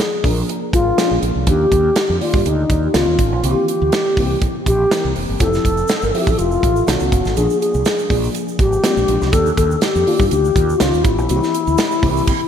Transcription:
Already playing: fm electric piano F3 A#3 D4 G#4, alto flute G#4
0.23 fretless electric bass A#1, fm electric piano F3 A#3 D4 A#4, kick, open hi-hat
0.49 closed hi-hat
0.73 fretless electric bass G#1, alto flute F4, kick, closed hi-hat
0.98 fm electric piano F3 A#3 C#4 G#4, snare, closed hi-hat
1.05 fm electric piano D4
1.11 fretless electric bass A#1
1.22 fretless electric bass A#1, closed hi-hat
1.36 fretless electric bass C2
1.47 fretless electric bass D#2, fm electric piano D#3 A#3 D4 G4, alto flute G4, kick, closed hi-hat
1.72 fretless electric bass D#2, kick, closed hi-hat
1.96 snare, closed hi-hat
2.09 fretless electric bass F2
2.20 fm electric piano D#3 A#3 G4 D5, alto flute F4, open hi-hat
2.34 fretless electric bass G2, kick
2.45 fretless electric bass D2, alto flute D#4, closed hi-hat
2.70 fretless electric bass D#2, kick, closed hi-hat
2.94 fretless electric bass C#2, fm electric piano D#3 B3 C#4 F4, alto flute F4, snare, closed hi-hat
3.07 fretless electric bass D#2
3.19 fretless electric bass G#1, kick, closed hi-hat
3.32 fretless electric bass A#1
3.43 fretless electric bass C2, fm electric piano D3 A#3 C4 G4, alto flute G4, closed hi-hat
3.50 fm electric piano E3
3.68 alto flute G4, closed hi-hat
3.82 fretless electric bass D2
3.92 snare, closed hi-hat
4.17 fretless electric bass C2, fm electric piano E3 A#3 C4 G4, kick, open hi-hat
4.42 kick, closed hi-hat
4.66 fretless electric bass A#1, alto flute G4, kick, closed hi-hat
4.91 fm electric piano E3 A#3 C4 A#4, snare, closed hi-hat
5.05 fretless electric bass C2
5.16 fretless electric bass F1, open hi-hat
5.29 fretless electric bass G1
5.40 fretless electric bass F1, fm electric piano F3 C4 E4 A4, alto flute A4, kick, closed hi-hat, shaker
5.53 snare, shaker
5.65 fretless electric bass F1, kick, closed hi-hat, shaker
5.77 shaker
5.88 snare, closed hi-hat, shaker
6.02 fretless electric bass G1, alto flute A#4, shaker
6.12 fm electric piano F3 C4 G4 E5, alto flute A4, open hi-hat
6.22 alto flute G4
6.27 fretless electric bass A1, alto flute A4, kick, shaker
6.38 fretless electric bass F1, alto flute F4, closed hi-hat, shaker
6.51 shaker
6.63 fretless electric bass A1, kick, closed hi-hat
6.76 shaker
6.86 fretless electric bass B1, fm electric piano D#3 B3 C#4 A4, alto flute F#4, snare, closed hi-hat, shaker
7.00 fretless electric bass C#2, shaker
7.12 fretless electric bass F#1, kick, closed hi-hat
7.25 fretless electric bass G#1, snare, shaker
7.36 fretless electric bass A#1, fm electric piano F3 A#3 D4 G#4, alto flute G#4, closed hi-hat, shaker
7.50 shaker
7.61 alto flute G#4, closed hi-hat, shaker
7.74 fretless electric bass C2, shaker
7.85 snare, closed hi-hat, shaker
7.99 shaker
8.10 fretless electric bass A#1, fm electric piano F3 A#3 D4 G#4, kick, open hi-hat
8.24 shaker
8.35 closed hi-hat, shaker
8.48 shaker
8.59 fretless electric bass G#1, alto flute G4, kick, closed hi-hat
8.73 shaker
8.84 fm electric piano F3 G#3 A#3 C4, snare, closed hi-hat, shaker
8.90 fm electric piano D4
8.97 fretless electric bass A#1, shaker
9.08 fretless electric bass A#1, closed hi-hat
9.22 fretless electric bass C2, snare, shaker
9.32 fretless electric bass D#2, fm electric piano D#3 A#3 D4 G4, alto flute A4, kick, closed hi-hat, shaker
9.46 shaker
9.56 fretless electric bass D#2, alto flute A4, kick, closed hi-hat, shaker
9.71 shaker
9.81 alto flute G4, snare, closed hi-hat, shaker
9.95 fretless electric bass F2, shaker
10.06 fm electric piano D#3 A#3 D4 F4, open hi-hat
10.20 fretless electric bass G2, kick, shaker
10.29 fretless electric bass D2, alto flute G4, closed hi-hat, shaker
10.45 shaker
10.56 fretless electric bass D#2, kick, closed hi-hat
10.69 shaker
10.79 fretless electric bass C#2, fm electric piano D#3 B3 C#4 F4, alto flute F4, snare, closed hi-hat, shaker
10.94 fretless electric bass D#2, shaker
11.03 fretless electric bass G#1, alto flute E4, kick, closed hi-hat
11.18 fretless electric bass A#1, shaker
11.29 fretless electric bass C2, fm electric piano E3 A#3 C4 F#4, closed hi-hat, shaker
11.36 fm electric piano G4
11.43 snare, shaker
11.54 closed hi-hat, shaker
11.67 fretless electric bass D2, shaker
11.78 snare, closed hi-hat, shaker
11.91 shaker
12.02 fretless electric bass C2, fm electric piano E3 A#3 C4 G4, kick, open hi-hat
12.17 shaker
12.27 kick, crash

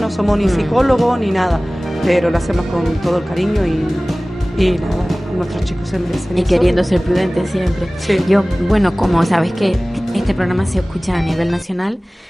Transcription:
Already playing: fingered electric bass F2
0.00 tonewheel organ D#4
0.15 tonewheel organ D#4
0.28 tonewheel organ D#4, kick, ride
0.34 tonewheel organ E4
0.47 fingered electric bass G2, tonewheel organ G3 A#3 D#4, kick, ride
0.80 kick, ride
0.89 kick
0.98 fingered electric bass F2, snare, ride
1.31 ride
1.50 fingered electric bass D#2, kick, ride
1.83 tonewheel organ G5, ride
1.94 snare
2.02 fingered electric bass E2, snare, ride
2.22 tonewheel organ D#5
2.35 kick, snare, ride
2.40 tonewheel organ C5
2.53 fingered electric bass G2, tonewheel organ A#3 B3 F4, kick, crash
2.57 tonewheel organ D#5
2.75 tonewheel organ A#4
2.86 kick, ride
2.91 tonewheel organ G4
2.95 kick
3.03 fingered electric bass D#2, snare, ride
3.09 tonewheel organ A#4
3.25 tonewheel organ G4
3.36 ride
3.43 tonewheel organ F4
3.55 fingered electric bass D2, kick, ride
3.59 tonewheel organ G4
3.76 tonewheel organ F#4
3.89 ride
3.95 tonewheel organ F4
4.08 fingered electric bass A#1, snare, ride
4.12 tonewheel organ D#4
4.29 tonewheel organ F4
4.40 kick, snare, ride
4.45 tonewheel organ F4
4.59 fingered electric bass F1, tonewheel organ G#3 A3 D#4, kick, ride
4.92 kick, ride
5.01 kick
5.09 fingered electric bass G1, snare, ride
5.43 tonewheel organ G#3 A3 D#4, ride
5.62 fingered electric bass A1, kick, ride
5.94 ride
6.05 snare
6.12 fingered electric bass G#1, snare, ride
6.45 kick, snare, ride
6.64 fingered electric bass C2, tonewheel organ E3 A#3 D#4, kick, ride
6.96 muted fingered electric bass stroke, kick, ride
7.06 kick
7.15 fingered electric bass D2, tonewheel organ D5, snare, ride
7.35 tonewheel organ C5
7.48 tonewheel organ C#5, ride
7.53 tonewheel organ D5
7.66 fingered electric bass D#2, tonewheel organ C5, kick, ride
7.83 tonewheel organ C#5
7.87 tonewheel organ D5
7.99 tonewheel organ C5, ride
8.09 snare
8.16 fingered electric bass F2, tonewheel organ B4, snare, ride
8.21 tonewheel organ C5
8.51 kick, ride
8.70 fingered electric bass G2, kick, ride
9.03 tonewheel organ F3 B3 A#4, kick, ride
9.12 kick
9.22 fingered electric bass A2, snare, ride
9.55 ride
9.73 fingered electric bass A#2, kick, ride
10.07 tonewheel organ F3 A#3 B3, ride
10.17 snare
10.25 fingered electric bass B2, kick
10.41 mid tom
10.58 mid tom
10.67 floor tom
10.76 fingered electric bass E2, kick, crash
11.10 kick
11.15 lead electric guitar G5
11.19 kick
11.28 fingered electric bass G1, snare, open hi-hat
11.33 lead electric guitar D#5
11.50 lead electric guitar C5

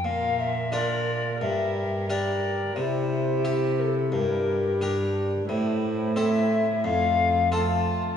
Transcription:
0.04 cello A#2, harpsichord A#2, trombone F4, viola A#4, recorder F5
0.39 recorder E5
0.72 harpsichord D4 F4 A#4, trombone F4, viola A#4, recorder D5
1.41 cello G2, harpsichord G2, trombone G4, viola A#4, recorder E5
2.09 harpsichord D4 G4 A#4, trombone G4, viola A#4, recorder D5
2.76 harpsichord C3, cello C3, trombone E4, viola G4, recorder C5
3.45 harpsichord E4 G4
3.80 recorder A#4
3.84 recorder A4
4.12 harpsichord G2, cello G2, trombone D4, viola G4, recorder A#4
4.81 harpsichord D4 G4 A#4
5.49 cello A2, harpsichord A2, trombone A3, viola E4, recorder C5
6.16 trombone A3, harpsichord C4 E4 A4, viola E4, recorder E5
6.84 cello F2, harpsichord F2, trombone A3, viola F4, recorder F5
7.52 trombone A3, harpsichord C4 F4 A4, viola F4, recorder A5

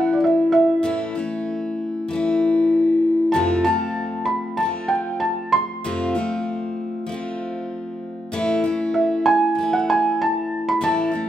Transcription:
Already playing: steel-string acoustic guitar E3 A3 C#4 E4, felt piano F#5
0.13 felt piano D5
0.24 felt piano E5
0.52 felt piano E5
0.83 steel-string acoustic guitar A2 E3 A3 C#4 E4
1.15 steel-string acoustic guitar A3 C#4 E4
2.08 steel-string acoustic guitar E3 A3
2.13 steel-string acoustic guitar C#4 E4
3.32 steel-string acoustic guitar F2 C3 F3 A3 C4 F4, felt piano A5
3.64 steel-string acoustic guitar F3 A3 C4 F4, felt piano A5
4.25 felt piano B5
4.57 steel-string acoustic guitar F3 A3, felt piano A5
4.63 steel-string acoustic guitar C4 F4
4.88 felt piano G5
5.20 felt piano A5
5.52 felt piano C6
5.84 steel-string acoustic guitar F2 C3 F3 A3 C4 F4
6.15 steel-string acoustic guitar F3 A3 C4 F4
7.06 steel-string acoustic guitar F3 A3
7.12 steel-string acoustic guitar C4 F4
8.32 steel-string acoustic guitar A2 E3 A3 C#4 E4
8.64 steel-string acoustic guitar A3 C#4 E4
8.94 felt piano E5
9.26 felt piano G#5
9.55 steel-string acoustic guitar E3 A3
9.61 steel-string acoustic guitar C#4 E4
9.73 felt piano F#5
9.90 felt piano G#5
10.22 felt piano A5
10.69 felt piano B5
10.81 steel-string acoustic guitar A2 E3 A3 C#4 E4, felt piano A5
11.12 steel-string acoustic guitar A3 C#4 E4

